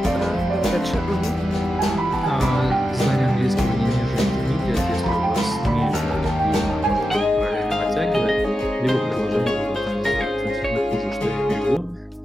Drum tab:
HH |x---x---x---x---|x---x---x---x---|x---x---x---x---|----------------|
SD |-o--o-----o-o---|----o-----o-o---|-o--o-----o-o---|----------------|
BD |o-----o---------|o-------o-------|o-o---o---o-----|----------------|

HH |----------------|
SD |----------------|
BD |----------------|